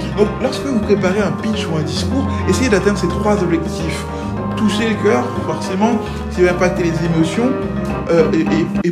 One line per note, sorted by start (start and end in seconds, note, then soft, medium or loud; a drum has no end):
0.00 0.34 C2 medium
0.00 0.12 C3 medium
0.00 0.12 D#3 medium
0.00 0.21 D#3 medium
0.00 0.21 D#4 medium
0.00 0.21 D#5 medium
0.12 0.38 D3 medium
0.12 0.38 F3 loud
0.12 high conga soft
0.12 high timbale medium
0.25 0.38 G3 medium
0.25 0.38 G4 medium
0.25 0.38 A#4 medium
0.25 high bongo medium
0.25 high conga medium
0.25 high timbale medium
0.25 low timbale medium
0.25 claves medium
0.39 0.79 G2 medium
0.39 0.63 D#3 medium
0.39 0.80 D#3 medium
0.39 0.80 G3 medium
0.39 0.63 D#4 medium
0.39 0.63 D#5 medium
0.39 high bongo soft
0.39 high conga soft
0.54 high bongo medium
0.54 high conga soft
0.54 high timbale loud
0.54 claves medium
0.67 0.91 D#3 medium
0.67 0.91 D#4 medium
0.67 0.92 D#5 medium
0.67 high bongo soft
0.67 high conga soft
0.81 1.48 G2 medium
0.81 1.10 G3 medium
0.81 1.10 C4 medium
0.81 high bongo soft
0.81 low bongo medium
0.81 high conga medium
0.81 high timbale medium
0.81 low timbale medium
0.95 1.20 D3 medium
0.95 1.20 D4 medium
0.95 1.20 D5 medium
0.95 high bongo soft
0.95 high conga medium
0.95 high timbale medium
1.10 1.40 G3 medium
1.10 1.40 A#3 loud
1.10 high bongo medium
1.10 high conga soft
1.10 high timbale medium
1.10 claves medium
1.24 1.48 F3 medium
1.24 1.49 F4 medium
1.24 1.49 G4 medium
1.24 high conga soft
1.38 1.54 D3 medium
1.38 1.54 G3 medium
1.38 high bongo medium
1.38 high conga loud
1.38 high timbale medium
1.38 low timbale medium
1.53 1.93 F#2 medium
1.53 1.77 C#3 medium
1.53 2.07 C#3 medium
1.53 2.07 F#3 medium
1.53 1.77 C#4 medium
1.53 1.77 C#5 medium
1.53 high bongo soft
1.53 high conga soft
1.53 high timbale medium
1.53 claves medium
1.67 high bongo medium
1.67 high conga soft
1.81 2.05 E3 medium
1.81 2.05 E4 medium
1.81 2.06 F#4 medium
1.81 high bongo soft
1.81 high conga soft
1.81 high timbale medium
1.95 2.61 F2 medium
1.95 high bongo soft
1.95 low bongo medium
1.95 high conga medium
1.95 high timbale medium
1.95 low timbale medium
1.95 claves medium
2.10 2.22 C3 medium
2.10 2.22 C4 medium
2.10 2.23 C5 medium
2.10 high bongo soft
2.10 high conga medium
2.24 2.38 C3 medium
2.24 2.48 C3 medium
2.24 2.38 D#3 medium
2.24 2.48 C4 medium
2.24 2.48 C5 medium
2.24 high bongo medium
2.24 high conga soft
2.39 2.65 D3 medium
2.39 2.66 F3 loud
2.39 high timbale medium
2.52 2.64 D#3 medium
2.52 2.64 D#4 medium
2.52 2.65 F4 medium
2.52 high bongo medium
2.52 high conga medium
2.52 high timbale loud
2.52 low timbale medium
2.52 claves medium
2.66 3.06 C2 loud
2.66 2.90 C3 medium
2.66 3.07 D#3 medium
2.66 3.07 G3 medium
2.66 2.91 C4 medium
2.66 2.91 C5 medium
2.66 high bongo soft
2.66 high conga soft
2.81 high bongo medium
2.81 high timbale medium
2.81 claves medium
2.95 3.18 C3 medium
2.95 3.19 C4 medium
2.95 3.19 C5 medium
2.95 high bongo soft
2.95 high conga soft
3.09 3.74 D#2 medium
3.09 3.38 G#3 medium
3.09 3.38 C4 medium
3.09 high bongo soft
3.09 low bongo medium
3.09 high conga medium
3.09 high timbale medium
3.09 low timbale medium
3.22 3.46 C#3 medium
3.22 3.46 C#4 medium
3.22 3.47 C#5 medium
3.22 high bongo soft
3.22 high conga medium
3.22 high timbale medium
3.37 3.67 G3 medium
3.37 3.67 A#3 medium
3.37 high bongo medium
3.37 high conga soft
3.37 high timbale medium
3.37 claves medium
3.51 3.74 G3 medium
3.51 3.75 G4 medium
3.51 3.75 A#4 medium
3.51 high conga soft
3.65 3.80 D#3 medium
3.65 3.80 G3 medium
3.65 high bongo medium
3.65 high conga medium
3.65 high timbale medium
3.65 low timbale medium
3.79 4.19 D#2 medium
3.79 4.03 C#3 medium
3.79 4.37 G3 medium
3.79 4.38 A#3 loud
3.79 4.03 C#4 medium
3.79 4.03 C#5 medium
3.79 high bongo soft
3.79 high conga soft
3.79 high timbale medium
3.79 claves medium
3.94 high bongo medium
3.94 high conga soft
4.08 4.31 G3 medium
4.08 4.31 G4 medium
4.08 4.31 A#4 medium
4.08 high bongo soft
4.08 high conga soft
4.08 high timbale medium
4.22 4.87 G#1 medium
4.22 high bongo soft
4.22 low bongo medium
4.22 high conga medium
4.22 claves medium
4.36 4.48 C3 medium
4.36 4.48 C4 medium
4.36 4.48 C5 medium
4.36 high bongo soft
4.36 high conga medium
4.36 low timbale medium
4.50 4.73 C3 medium
4.50 4.58 D#3 medium
4.50 4.59 G3 medium
4.50 4.74 C4 medium
4.50 4.74 C5 medium
4.50 high bongo medium
4.50 high conga soft
4.65 4.93 F3 medium
4.65 4.93 G#3 loud
4.65 high conga soft
4.65 high timbale medium
4.79 4.90 D#3 medium
4.79 4.91 D#4 medium
4.79 4.91 G4 medium
4.79 high bongo medium
4.79 high conga medium
4.79 high timbale loud
4.79 low timbale medium
4.79 claves medium
4.93 5.32 G#2 medium
4.93 5.17 C3 medium
4.93 5.29 G3 medium
4.93 5.29 A#3 loud
4.93 5.17 C4 medium
4.93 5.17 C5 medium
4.93 high bongo soft
4.93 high conga soft
5.07 high bongo medium
5.07 high conga soft
5.07 high timbale medium
5.07 claves medium
5.22 5.45 C3 medium
5.22 5.45 C4 medium
5.22 5.45 C5 medium
5.22 high bongo soft
5.22 high conga soft
5.30 5.36 F4 medium
5.35 6.01 G2 medium
5.35 5.65 C4 medium
5.35 5.65 D#4 loud
5.35 high bongo soft
5.35 low bongo medium
5.35 high conga medium
5.35 high timbale medium
5.35 low timbale medium
5.50 5.73 B2 medium
5.50 5.73 B3 medium
5.50 5.73 B4 medium
5.50 high bongo soft
5.50 high conga medium
5.50 high timbale medium
5.64 5.72 D3 medium
5.64 5.72 G3 medium
5.64 high bongo medium
5.64 high conga soft
5.64 high timbale medium
5.64 claves medium
5.78 6.02 D3 medium
5.78 6.05 F3 medium
5.78 6.05 G#3 loud
5.78 6.02 D4 medium
5.78 6.02 F4 medium
5.78 high conga soft
5.92 high bongo medium
5.92 high conga medium
5.92 high timbale medium
5.92 low timbale medium
6.06 6.46 D2 medium
6.06 6.30 B2 medium
6.06 6.30 B3 medium
6.06 6.30 B4 medium
6.06 high bongo soft
6.06 high conga soft
6.06 high timbale medium
6.06 claves medium
6.20 high bongo medium
6.20 high conga soft
6.34 6.58 D3 medium
6.34 6.58 D4 medium
6.34 6.58 F4 medium
6.34 high bongo soft
6.34 high timbale medium
6.48 7.14 C2 medium
6.48 6.76 B3 medium
6.48 6.75 D4 loud
6.48 high bongo soft
6.48 low bongo medium
6.48 high conga medium
6.48 high timbale medium
6.48 low timbale medium
6.48 claves medium
6.62 6.75 D#3 medium
6.62 6.75 D#4 medium
6.62 6.75 D#5 medium
6.62 high bongo soft
6.62 high conga medium
6.77 6.91 C3 medium
6.77 7.00 D#3 medium
6.77 6.90 D#3 loud
6.77 7.00 D#4 medium
6.77 7.01 D#5 medium
6.77 high bongo medium
6.77 high conga soft
6.91 7.18 D3 medium
6.91 7.18 F3 loud
6.91 high conga soft
6.91 high timbale medium
7.05 7.17 G3 medium
7.05 7.17 G4 medium
7.05 7.17 A#4 medium
7.05 high bongo medium
7.05 high conga medium
7.05 high timbale medium
7.05 low timbale medium
7.05 claves medium
7.19 7.59 G2 medium
7.19 7.43 D#3 medium
7.19 7.33 D#3 medium
7.19 7.33 G3 medium
7.19 7.43 D#4 medium
7.19 7.43 D#5 medium
7.19 high bongo soft
7.19 high conga soft
7.33 7.60 D#3 medium
7.33 7.60 G3 loud
7.33 high bongo medium
7.33 high conga soft
7.33 high timbale loud
7.33 claves medium
7.47 7.71 D#3 medium
7.47 7.71 D#4 medium
7.47 7.71 D#5 medium
7.47 high bongo soft
7.47 high conga soft
7.62 7.88 C2 medium
7.62 high bongo soft
7.62 low bongo medium
7.62 high conga medium
7.62 high timbale medium
7.62 low timbale medium
7.76 7.90 D3 medium
7.76 7.88 D#3 medium
7.76 7.90 F3 medium
7.76 7.88 D#4 medium
7.76 7.88 D#5 medium
7.76 high bongo soft
7.76 high conga medium
7.76 high timbale medium
7.89 8.01 C2 loud
7.89 7.98 C3 medium
7.89 7.97 D#3 medium
7.89 7.98 G3 medium
7.89 7.99 C4 medium
7.89 7.99 D#4 medium
7.89 7.99 G4 medium
7.89 high bongo medium
7.89 high conga medium
7.89 high timbale loud
7.89 claves medium
8.18 8.29 C2 medium
8.18 8.25 C3 medium
8.18 8.26 D#3 medium
8.18 8.25 G3 medium
8.18 8.27 C4 medium
8.18 8.27 D#4 medium
8.18 8.27 G4 medium
8.18 high bongo loud
8.18 high conga medium
8.18 high timbale loud
8.18 claves medium
8.46 8.57 C2 medium
8.46 8.54 C3 medium
8.46 8.54 D#3 loud
8.46 8.53 G3 medium
8.46 8.56 C4 loud
8.46 8.56 D#4 medium
8.46 8.56 G4 medium
8.46 high bongo medium
8.46 high conga loud
8.46 high timbale loud
8.46 claves medium
8.75 8.82 C2 medium
8.75 8.82 C3 medium
8.75 8.82 D#3 medium
8.75 8.82 G3 medium
8.75 8.82 C4 medium
8.75 8.82 D#4 medium
8.75 8.82 G4 medium
8.75 high bongo medium
8.75 high conga medium
8.75 high timbale loud
8.75 claves medium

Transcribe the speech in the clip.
Donc, lorsque vous préparez un pitch ou un discours, essayez d'atteindre ces trois objectifs. Toucher le cœur, forcément, ce qui va impacter les émotions, euh, et,